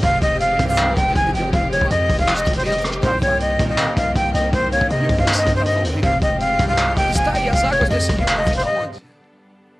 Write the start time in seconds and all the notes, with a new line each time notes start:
Already playing: C4 G4
0.03 F1 G#1 G2 C3 F3 G#3 F5, kick, closed hi-hat
0.22 F1 D#5, kick, closed hi-hat
0.40 F5, closed hi-hat
0.59 G#1 C2 G2 C3, kick, closed hi-hat
0.68 F5
0.78 clap, closed hi-hat
0.97 F1 G5, kick, closed hi-hat
1.16 F1 G#5, kick, closed hi-hat
1.34 F1 G5, closed hi-hat
1.53 F1 F5, kick, closed hi-hat
1.71 C#5, closed hi-hat
1.81 F1, kick
1.90 F2 D#5, closed hi-hat
2.09 F1, kick, open hi-hat
2.19 F5, kick
2.28 clap, closed hi-hat
2.37 D#5
2.47 F1, kick, closed hi-hat
2.53 C5, closed hi-hat
2.59 closed hi-hat
2.65 D#5, closed hi-hat
2.72 closed hi-hat
2.78 closed hi-hat
2.84 cross-stick, closed hi-hat
3.02 C2 A#2 D#3 A#3 C4 C5, kick, closed hi-hat
3.22 C2 C#5 G5, kick, closed hi-hat
3.40 D#5, closed hi-hat
3.59 C2 A#2 D#3, kick, closed hi-hat
3.69 D#5
3.78 F5, clap, closed hi-hat
3.97 C2 D#5 F5, kick, closed hi-hat
4.15 C2 F5 G5, kick, closed hi-hat
4.34 C2 D#5 G5, closed hi-hat
4.53 C2 C5, kick, closed hi-hat
4.72 C#5 F5, closed hi-hat
4.81 C2, kick
4.90 C3 D#5, closed hi-hat
5.09 G2, kick, open hi-hat
5.19 F5, kick
5.28 clap, closed hi-hat
5.37 D#5
5.47 G2, kick, closed hi-hat
5.56 C5
5.66 D#5, closed hi-hat
5.84 D#2, closed hi-hat
5.94 G2
6.03 F1 G#1 G2 C3 F3 G#3 G4 F5, kick, closed hi-hat
6.22 F1 D#5 G5, kick, closed hi-hat
6.40 F5, closed hi-hat
6.59 G#1 C2 G2 C3, kick, closed hi-hat
6.68 F5
6.78 F5, clap, closed hi-hat
6.97 F1 D#5 G5, kick, closed hi-hat
7.16 F1 F5 G#5, kick, closed hi-hat
7.34 F1 G5, closed hi-hat
7.53 F1 F5, kick, closed hi-hat
7.71 C#5 F5, closed hi-hat
7.81 F1, kick
7.90 F2 D#5, closed hi-hat
8.09 F1, kick, closed hi-hat
8.19 F5, kick
8.28 F5, clap, closed hi-hat
8.37 D#5
8.47 F1, kick, closed hi-hat
8.53 C5, closed hi-hat
8.59 closed hi-hat
8.65 D#5